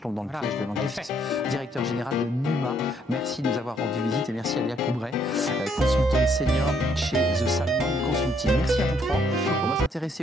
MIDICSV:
0, 0, Header, 1, 5, 480
1, 0, Start_track
1, 0, Key_signature, -3, "minor"
1, 0, Tempo, 334821
1, 602, Time_signature, 4, 2, 24, 8
1, 14137, End_track
2, 0, Start_track
2, 0, Title_t, "Steel-string acoustic guitar"
2, 0, Program_c, 0, 25
2, 7844, Note_on_c, 0, 67, 74
2, 8118, Note_off_c, 0, 67, 0
2, 8118, Note_on_c, 0, 68, 69
2, 8307, Note_off_c, 0, 68, 0
2, 8331, Note_on_c, 0, 72, 89
2, 8758, Note_off_c, 0, 72, 0
2, 8812, Note_on_c, 0, 75, 80
2, 9238, Note_off_c, 0, 75, 0
2, 9295, Note_on_c, 0, 74, 89
2, 9566, Note_off_c, 0, 74, 0
2, 9566, Note_on_c, 0, 75, 77
2, 10042, Note_off_c, 0, 75, 0
2, 10065, Note_on_c, 0, 77, 91
2, 10137, Note_off_c, 0, 77, 0
2, 10246, Note_on_c, 0, 75, 95
2, 10534, Note_off_c, 0, 75, 0
2, 10534, Note_on_c, 0, 74, 89
2, 10991, Note_off_c, 0, 74, 0
2, 10997, Note_on_c, 0, 75, 82
2, 11167, Note_off_c, 0, 75, 0
2, 11185, Note_on_c, 0, 77, 80
2, 11669, Note_off_c, 0, 77, 0
2, 11674, Note_on_c, 0, 74, 86
2, 12153, Note_off_c, 0, 74, 0
2, 12160, Note_on_c, 0, 72, 90
2, 12231, Note_off_c, 0, 72, 0
2, 12458, Note_on_c, 0, 71, 82
2, 12880, Note_off_c, 0, 71, 0
2, 12930, Note_on_c, 0, 67, 66
2, 14137, Note_off_c, 0, 67, 0
2, 14137, End_track
3, 0, Start_track
3, 0, Title_t, "Violin"
3, 0, Program_c, 1, 40
3, 13374, Note_on_c, 1, 65, 75
3, 13586, Note_on_c, 1, 67, 82
3, 13607, Note_off_c, 1, 65, 0
3, 14057, Note_on_c, 1, 71, 98
3, 14079, Note_off_c, 1, 67, 0
3, 14137, Note_off_c, 1, 71, 0
3, 14137, End_track
4, 0, Start_track
4, 0, Title_t, "Steel-string acoustic guitar"
4, 0, Program_c, 2, 25
4, 604, Note_on_c, 2, 48, 51
4, 608, Note_on_c, 2, 55, 57
4, 612, Note_on_c, 2, 67, 63
4, 614, Note_on_c, 2, 60, 57
4, 614, Note_on_c, 2, 63, 70
4, 621, Note_on_c, 2, 74, 67
4, 891, Note_off_c, 2, 48, 0
4, 893, Note_off_c, 2, 55, 0
4, 896, Note_off_c, 2, 67, 0
4, 897, Note_off_c, 2, 60, 0
4, 897, Note_off_c, 2, 63, 0
4, 900, Note_off_c, 2, 74, 0
4, 1082, Note_on_c, 2, 48, 78
4, 1089, Note_on_c, 2, 55, 74
4, 1093, Note_on_c, 2, 63, 77
4, 1095, Note_on_c, 2, 60, 75
4, 1098, Note_on_c, 2, 74, 84
4, 1100, Note_on_c, 2, 67, 73
4, 1236, Note_off_c, 2, 48, 0
4, 1239, Note_off_c, 2, 55, 0
4, 1241, Note_off_c, 2, 63, 0
4, 1243, Note_off_c, 2, 60, 0
4, 1244, Note_off_c, 2, 74, 0
4, 1245, Note_off_c, 2, 67, 0
4, 1559, Note_on_c, 2, 48, 50
4, 1561, Note_on_c, 2, 55, 54
4, 1565, Note_on_c, 2, 60, 63
4, 1566, Note_on_c, 2, 63, 58
4, 1568, Note_on_c, 2, 67, 68
4, 1569, Note_on_c, 2, 74, 57
4, 1834, Note_off_c, 2, 48, 0
4, 1835, Note_off_c, 2, 55, 0
4, 1836, Note_off_c, 2, 74, 0
4, 1837, Note_off_c, 2, 60, 0
4, 1838, Note_off_c, 2, 63, 0
4, 1839, Note_off_c, 2, 67, 0
4, 1853, Note_on_c, 2, 74, 46
4, 1864, Note_on_c, 2, 67, 50
4, 1874, Note_on_c, 2, 63, 44
4, 1881, Note_on_c, 2, 60, 37
4, 2039, Note_off_c, 2, 74, 0
4, 2044, Note_off_c, 2, 67, 0
4, 2049, Note_off_c, 2, 63, 0
4, 2053, Note_off_c, 2, 60, 0
4, 2064, Note_on_c, 2, 48, 65
4, 2070, Note_on_c, 2, 55, 67
4, 2071, Note_on_c, 2, 63, 64
4, 2072, Note_on_c, 2, 60, 76
4, 2074, Note_on_c, 2, 74, 76
4, 2075, Note_on_c, 2, 67, 72
4, 2208, Note_off_c, 2, 48, 0
4, 2211, Note_off_c, 2, 55, 0
4, 2211, Note_off_c, 2, 63, 0
4, 2212, Note_off_c, 2, 60, 0
4, 2213, Note_off_c, 2, 67, 0
4, 2213, Note_off_c, 2, 74, 0
4, 2538, Note_on_c, 2, 43, 62
4, 2542, Note_on_c, 2, 49, 63
4, 2544, Note_on_c, 2, 53, 65
4, 2551, Note_on_c, 2, 58, 60
4, 2551, Note_on_c, 2, 65, 61
4, 2552, Note_on_c, 2, 67, 66
4, 2820, Note_off_c, 2, 43, 0
4, 2822, Note_off_c, 2, 49, 0
4, 2823, Note_off_c, 2, 53, 0
4, 2826, Note_off_c, 2, 58, 0
4, 2827, Note_off_c, 2, 65, 0
4, 2827, Note_off_c, 2, 67, 0
4, 3021, Note_on_c, 2, 43, 75
4, 3022, Note_on_c, 2, 49, 70
4, 3024, Note_on_c, 2, 53, 72
4, 3027, Note_on_c, 2, 58, 83
4, 3033, Note_on_c, 2, 65, 82
4, 3033, Note_on_c, 2, 67, 77
4, 3167, Note_off_c, 2, 43, 0
4, 3168, Note_off_c, 2, 49, 0
4, 3169, Note_off_c, 2, 53, 0
4, 3170, Note_off_c, 2, 58, 0
4, 3173, Note_off_c, 2, 65, 0
4, 3173, Note_off_c, 2, 67, 0
4, 3501, Note_on_c, 2, 42, 58
4, 3508, Note_on_c, 2, 49, 63
4, 3510, Note_on_c, 2, 52, 66
4, 3511, Note_on_c, 2, 61, 66
4, 3515, Note_on_c, 2, 58, 59
4, 3522, Note_on_c, 2, 66, 64
4, 3767, Note_off_c, 2, 42, 0
4, 3770, Note_off_c, 2, 49, 0
4, 3772, Note_off_c, 2, 52, 0
4, 3772, Note_off_c, 2, 61, 0
4, 3774, Note_off_c, 2, 58, 0
4, 3777, Note_off_c, 2, 66, 0
4, 3792, Note_on_c, 2, 66, 55
4, 3800, Note_on_c, 2, 61, 48
4, 3814, Note_on_c, 2, 58, 40
4, 3821, Note_on_c, 2, 52, 41
4, 3970, Note_off_c, 2, 66, 0
4, 3974, Note_off_c, 2, 61, 0
4, 3981, Note_off_c, 2, 58, 0
4, 3984, Note_off_c, 2, 52, 0
4, 3993, Note_on_c, 2, 42, 62
4, 3993, Note_on_c, 2, 49, 69
4, 3996, Note_on_c, 2, 58, 71
4, 4000, Note_on_c, 2, 52, 69
4, 4001, Note_on_c, 2, 61, 79
4, 4006, Note_on_c, 2, 66, 67
4, 4134, Note_off_c, 2, 42, 0
4, 4134, Note_off_c, 2, 49, 0
4, 4135, Note_off_c, 2, 58, 0
4, 4137, Note_off_c, 2, 52, 0
4, 4138, Note_off_c, 2, 61, 0
4, 4140, Note_off_c, 2, 66, 0
4, 4455, Note_on_c, 2, 53, 56
4, 4458, Note_on_c, 2, 60, 61
4, 4464, Note_on_c, 2, 63, 68
4, 4468, Note_on_c, 2, 68, 68
4, 4740, Note_off_c, 2, 53, 0
4, 4741, Note_off_c, 2, 60, 0
4, 4744, Note_off_c, 2, 63, 0
4, 4746, Note_off_c, 2, 68, 0
4, 4932, Note_on_c, 2, 60, 73
4, 4935, Note_on_c, 2, 53, 78
4, 4938, Note_on_c, 2, 63, 86
4, 4944, Note_on_c, 2, 68, 86
4, 5084, Note_off_c, 2, 60, 0
4, 5085, Note_off_c, 2, 53, 0
4, 5087, Note_off_c, 2, 63, 0
4, 5090, Note_off_c, 2, 68, 0
4, 5407, Note_on_c, 2, 60, 67
4, 5408, Note_on_c, 2, 53, 62
4, 5420, Note_on_c, 2, 68, 69
4, 5421, Note_on_c, 2, 63, 67
4, 5681, Note_off_c, 2, 53, 0
4, 5681, Note_off_c, 2, 60, 0
4, 5682, Note_off_c, 2, 68, 0
4, 5688, Note_off_c, 2, 63, 0
4, 5699, Note_on_c, 2, 68, 51
4, 5708, Note_on_c, 2, 63, 49
4, 5727, Note_on_c, 2, 60, 43
4, 5881, Note_off_c, 2, 60, 0
4, 5884, Note_off_c, 2, 63, 0
4, 5884, Note_off_c, 2, 68, 0
4, 5888, Note_on_c, 2, 53, 65
4, 5898, Note_on_c, 2, 60, 73
4, 5902, Note_on_c, 2, 63, 82
4, 5909, Note_on_c, 2, 68, 92
4, 6042, Note_off_c, 2, 53, 0
4, 6047, Note_off_c, 2, 60, 0
4, 6049, Note_off_c, 2, 63, 0
4, 6053, Note_off_c, 2, 68, 0
4, 6361, Note_on_c, 2, 50, 62
4, 6366, Note_on_c, 2, 53, 63
4, 6371, Note_on_c, 2, 60, 73
4, 6376, Note_on_c, 2, 62, 65
4, 6376, Note_on_c, 2, 68, 60
4, 6653, Note_off_c, 2, 50, 0
4, 6656, Note_off_c, 2, 53, 0
4, 6658, Note_off_c, 2, 60, 0
4, 6660, Note_off_c, 2, 62, 0
4, 6661, Note_off_c, 2, 68, 0
4, 6854, Note_on_c, 2, 50, 78
4, 6855, Note_on_c, 2, 53, 70
4, 6857, Note_on_c, 2, 60, 79
4, 6864, Note_on_c, 2, 68, 88
4, 6867, Note_on_c, 2, 62, 74
4, 7005, Note_off_c, 2, 50, 0
4, 7005, Note_off_c, 2, 53, 0
4, 7006, Note_off_c, 2, 60, 0
4, 7010, Note_off_c, 2, 68, 0
4, 7011, Note_off_c, 2, 62, 0
4, 7342, Note_on_c, 2, 43, 61
4, 7347, Note_on_c, 2, 53, 64
4, 7349, Note_on_c, 2, 50, 60
4, 7356, Note_on_c, 2, 59, 68
4, 7357, Note_on_c, 2, 62, 58
4, 7358, Note_on_c, 2, 67, 70
4, 7608, Note_off_c, 2, 43, 0
4, 7608, Note_off_c, 2, 67, 0
4, 7611, Note_off_c, 2, 53, 0
4, 7612, Note_off_c, 2, 50, 0
4, 7615, Note_off_c, 2, 59, 0
4, 7615, Note_off_c, 2, 62, 0
4, 7625, Note_on_c, 2, 67, 44
4, 7634, Note_on_c, 2, 62, 49
4, 7644, Note_on_c, 2, 59, 42
4, 7653, Note_on_c, 2, 53, 43
4, 7807, Note_off_c, 2, 67, 0
4, 7812, Note_off_c, 2, 62, 0
4, 7817, Note_off_c, 2, 59, 0
4, 7821, Note_off_c, 2, 53, 0
4, 7830, Note_on_c, 2, 43, 67
4, 7831, Note_on_c, 2, 50, 70
4, 7839, Note_on_c, 2, 59, 70
4, 7841, Note_on_c, 2, 67, 83
4, 7842, Note_on_c, 2, 53, 69
4, 7844, Note_on_c, 2, 62, 79
4, 7973, Note_off_c, 2, 43, 0
4, 7973, Note_off_c, 2, 50, 0
4, 7977, Note_off_c, 2, 59, 0
4, 7979, Note_off_c, 2, 53, 0
4, 7979, Note_off_c, 2, 67, 0
4, 7980, Note_off_c, 2, 62, 0
4, 8311, Note_on_c, 2, 48, 61
4, 8317, Note_on_c, 2, 60, 64
4, 8319, Note_on_c, 2, 55, 61
4, 8327, Note_on_c, 2, 63, 65
4, 8327, Note_on_c, 2, 67, 66
4, 8588, Note_off_c, 2, 48, 0
4, 8590, Note_off_c, 2, 60, 0
4, 8592, Note_off_c, 2, 55, 0
4, 8595, Note_off_c, 2, 67, 0
4, 8596, Note_off_c, 2, 63, 0
4, 8780, Note_on_c, 2, 48, 74
4, 8783, Note_on_c, 2, 55, 83
4, 8790, Note_on_c, 2, 60, 79
4, 8792, Note_on_c, 2, 63, 89
4, 8800, Note_on_c, 2, 67, 88
4, 8927, Note_off_c, 2, 48, 0
4, 8929, Note_off_c, 2, 55, 0
4, 8933, Note_off_c, 2, 60, 0
4, 8933, Note_off_c, 2, 63, 0
4, 8937, Note_off_c, 2, 67, 0
4, 9254, Note_on_c, 2, 48, 66
4, 9260, Note_on_c, 2, 55, 53
4, 9263, Note_on_c, 2, 60, 63
4, 9266, Note_on_c, 2, 63, 73
4, 9269, Note_on_c, 2, 67, 74
4, 9518, Note_off_c, 2, 67, 0
4, 9523, Note_off_c, 2, 48, 0
4, 9526, Note_off_c, 2, 55, 0
4, 9528, Note_off_c, 2, 60, 0
4, 9529, Note_off_c, 2, 63, 0
4, 9535, Note_on_c, 2, 67, 54
4, 9548, Note_on_c, 2, 63, 45
4, 9561, Note_on_c, 2, 60, 36
4, 9721, Note_off_c, 2, 67, 0
4, 9728, Note_off_c, 2, 63, 0
4, 9734, Note_off_c, 2, 60, 0
4, 9747, Note_on_c, 2, 48, 74
4, 9750, Note_on_c, 2, 55, 70
4, 9751, Note_on_c, 2, 60, 80
4, 9756, Note_on_c, 2, 67, 87
4, 9757, Note_on_c, 2, 63, 77
4, 9890, Note_off_c, 2, 48, 0
4, 9892, Note_off_c, 2, 55, 0
4, 9893, Note_off_c, 2, 60, 0
4, 9895, Note_off_c, 2, 63, 0
4, 9895, Note_off_c, 2, 67, 0
4, 10219, Note_on_c, 2, 53, 68
4, 10231, Note_on_c, 2, 65, 68
4, 10232, Note_on_c, 2, 60, 61
4, 10236, Note_on_c, 2, 68, 68
4, 10501, Note_off_c, 2, 53, 0
4, 10506, Note_off_c, 2, 65, 0
4, 10507, Note_off_c, 2, 60, 0
4, 10509, Note_off_c, 2, 68, 0
4, 10686, Note_on_c, 2, 53, 81
4, 10693, Note_on_c, 2, 60, 75
4, 10703, Note_on_c, 2, 65, 91
4, 10704, Note_on_c, 2, 68, 90
4, 10839, Note_off_c, 2, 53, 0
4, 10843, Note_off_c, 2, 60, 0
4, 10848, Note_off_c, 2, 65, 0
4, 10848, Note_off_c, 2, 68, 0
4, 11173, Note_on_c, 2, 53, 58
4, 11183, Note_on_c, 2, 60, 62
4, 11190, Note_on_c, 2, 65, 62
4, 11198, Note_on_c, 2, 68, 69
4, 11441, Note_off_c, 2, 53, 0
4, 11441, Note_off_c, 2, 68, 0
4, 11447, Note_off_c, 2, 60, 0
4, 11450, Note_off_c, 2, 65, 0
4, 11458, Note_on_c, 2, 68, 54
4, 11470, Note_on_c, 2, 65, 43
4, 11483, Note_on_c, 2, 60, 45
4, 11624, Note_off_c, 2, 60, 0
4, 11629, Note_off_c, 2, 65, 0
4, 11634, Note_off_c, 2, 68, 0
4, 11634, Note_on_c, 2, 53, 71
4, 11641, Note_on_c, 2, 60, 72
4, 11646, Note_on_c, 2, 65, 86
4, 11651, Note_on_c, 2, 68, 83
4, 11792, Note_off_c, 2, 53, 0
4, 11796, Note_off_c, 2, 60, 0
4, 11799, Note_off_c, 2, 65, 0
4, 11801, Note_off_c, 2, 68, 0
4, 12124, Note_on_c, 2, 48, 64
4, 12127, Note_on_c, 2, 55, 73
4, 12133, Note_on_c, 2, 60, 78
4, 12138, Note_on_c, 2, 63, 72
4, 12141, Note_on_c, 2, 67, 74
4, 12412, Note_off_c, 2, 48, 0
4, 12413, Note_off_c, 2, 55, 0
4, 12416, Note_off_c, 2, 60, 0
4, 12419, Note_off_c, 2, 63, 0
4, 12420, Note_off_c, 2, 67, 0
4, 12589, Note_on_c, 2, 48, 87
4, 12590, Note_on_c, 2, 55, 78
4, 12595, Note_on_c, 2, 60, 91
4, 12598, Note_on_c, 2, 63, 87
4, 12607, Note_on_c, 2, 67, 87
4, 12750, Note_off_c, 2, 48, 0
4, 12750, Note_off_c, 2, 55, 0
4, 12753, Note_off_c, 2, 60, 0
4, 12754, Note_off_c, 2, 63, 0
4, 12758, Note_off_c, 2, 67, 0
4, 13079, Note_on_c, 2, 48, 67
4, 13085, Note_on_c, 2, 55, 61
4, 13088, Note_on_c, 2, 60, 63
4, 13091, Note_on_c, 2, 63, 60
4, 13096, Note_on_c, 2, 67, 77
4, 13352, Note_off_c, 2, 67, 0
4, 13353, Note_off_c, 2, 48, 0
4, 13357, Note_off_c, 2, 55, 0
4, 13358, Note_off_c, 2, 60, 0
4, 13359, Note_off_c, 2, 63, 0
4, 13370, Note_on_c, 2, 67, 53
4, 13380, Note_on_c, 2, 63, 45
4, 13391, Note_on_c, 2, 60, 46
4, 13538, Note_off_c, 2, 60, 0
4, 13543, Note_off_c, 2, 63, 0
4, 13548, Note_off_c, 2, 67, 0
4, 13548, Note_on_c, 2, 48, 69
4, 13555, Note_on_c, 2, 60, 72
4, 13558, Note_on_c, 2, 55, 85
4, 13560, Note_on_c, 2, 63, 80
4, 13565, Note_on_c, 2, 67, 81
4, 13708, Note_off_c, 2, 48, 0
4, 13712, Note_off_c, 2, 60, 0
4, 13714, Note_off_c, 2, 55, 0
4, 13715, Note_off_c, 2, 63, 0
4, 13717, Note_off_c, 2, 67, 0
4, 14045, Note_on_c, 2, 55, 72
4, 14046, Note_on_c, 2, 48, 62
4, 14049, Note_on_c, 2, 60, 69
4, 14057, Note_on_c, 2, 63, 66
4, 14059, Note_on_c, 2, 67, 62
4, 14137, Note_off_c, 2, 48, 0
4, 14137, Note_off_c, 2, 55, 0
4, 14137, Note_off_c, 2, 60, 0
4, 14137, Note_off_c, 2, 63, 0
4, 14137, Note_off_c, 2, 67, 0
4, 14137, End_track
5, 0, Start_track
5, 0, Title_t, "Upright bass"
5, 0, Program_c, 3, 32
5, 8285, Note_on_c, 3, 36, 77
5, 9054, Note_off_c, 3, 36, 0
5, 9253, Note_on_c, 3, 38, 70
5, 9658, Note_off_c, 3, 38, 0
5, 9735, Note_on_c, 3, 39, 75
5, 10140, Note_off_c, 3, 39, 0
5, 10206, Note_on_c, 3, 41, 76
5, 10973, Note_off_c, 3, 41, 0
5, 11163, Note_on_c, 3, 36, 69
5, 11931, Note_off_c, 3, 36, 0
5, 12118, Note_on_c, 3, 36, 84
5, 12888, Note_off_c, 3, 36, 0
5, 13076, Note_on_c, 3, 43, 74
5, 13846, Note_off_c, 3, 43, 0
5, 14033, Note_on_c, 3, 36, 83
5, 14137, Note_off_c, 3, 36, 0
5, 14137, End_track
0, 0, End_of_file